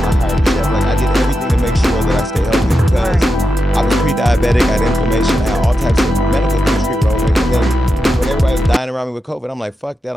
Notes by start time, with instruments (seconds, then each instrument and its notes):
Already playing: detuned saw bass E1, ambient pad G3 E4 B4 A5, analog synth pad E4 B4 G5 E6
0.03 cross-stick, closed hi-hat, cabasa
0.12 detuned saw bass E1, kick, closed hi-hat
0.21 closed hi-hat, cabasa
0.29 closed hi-hat, cabasa
0.38 kick
0.46 snare, closed hi-hat
0.64 detuned saw bass G1, closed hi-hat, cabasa
0.81 closed hi-hat
0.98 detuned saw bass G1, closed hi-hat, cabasa
1.07 closed hi-hat
1.15 snare, closed hi-hat
1.24 cross-stick, closed hi-hat
1.33 closed hi-hat, cabasa
1.41 closed hi-hat, cabasa
1.50 detuned saw bass E1, kick, closed hi-hat
1.58 closed hi-hat, cabasa
1.67 closed hi-hat, cabasa
1.76 kick
1.84 snare, closed hi-hat
2.02 detuned saw bass E1, closed hi-hat, cabasa
2.10 cross-stick, snare
2.19 closed hi-hat
2.36 detuned saw bass E1, kick, closed hi-hat, cabasa
2.45 closed hi-hat
2.53 detuned saw bass F#1, snare, closed hi-hat
2.62 kick, closed hi-hat, high tom
2.70 detuned saw bass E2, cross-stick, snare, closed hi-hat, mid tom, cabasa
2.79 cross-stick, closed hi-hat, mid tom, cabasa
2.88 detuned saw bass E1, ambient pad E5, kick, closed hi-hat
2.96 closed hi-hat, cabasa
3.05 closed hi-hat, cabasa
3.10 analog synth pad B5, kick
3.22 snare, closed hi-hat
3.39 detuned saw bass G1, closed hi-hat, cabasa
3.57 closed hi-hat
3.74 detuned saw bass G1, closed hi-hat, cabasa
3.83 closed hi-hat
3.91 snare, closed hi-hat
4.00 cross-stick, closed hi-hat
4.09 closed hi-hat, cabasa
4.17 closed hi-hat, cabasa
4.26 detuned saw bass E1, kick, closed hi-hat
4.34 closed hi-hat, cabasa
4.43 closed hi-hat, cabasa
4.52 kick
4.60 snare, closed hi-hat
4.77 detuned saw bass E1, closed hi-hat, cabasa
4.86 cross-stick, snare
4.95 closed hi-hat
5.12 closed hi-hat, cabasa
5.21 closed hi-hat
5.29 snare, closed hi-hat
5.38 kick, closed hi-hat
5.46 cross-stick, snare, closed hi-hat, cabasa
5.55 cross-stick, closed hi-hat, cabasa
5.64 detuned saw bass E1, kick, closed hi-hat
5.72 closed hi-hat, cabasa
5.81 closed hi-hat, cabasa
5.90 kick
5.98 snare, closed hi-hat
6.15 detuned saw bass G1, closed hi-hat, cabasa
6.33 closed hi-hat
6.50 detuned saw bass G1, closed hi-hat, cabasa
6.58 closed hi-hat
6.67 snare, closed hi-hat
6.76 cross-stick, closed hi-hat
6.84 closed hi-hat, cabasa
6.93 closed hi-hat, cabasa
7.02 detuned saw bass E1, kick, closed hi-hat
7.10 closed hi-hat, cabasa
7.19 closed hi-hat, cabasa
7.28 kick
7.36 snare, closed hi-hat
7.53 detuned saw bass B1, closed hi-hat, cabasa
7.62 cross-stick, snare
7.71 closed hi-hat
7.88 kick, closed hi-hat, cabasa
7.96 closed hi-hat
8.05 detuned saw bass E1, snare, closed hi-hat
8.14 kick, closed hi-hat
8.22 cross-stick, snare, closed hi-hat, cabasa
8.31 cross-stick, closed hi-hat, cabasa
8.40 detuned saw bass E1, ambient pad G5, kick, closed hi-hat
8.48 closed hi-hat, cabasa
8.57 closed hi-hat, cabasa
8.62 analog synth pad D#6, kick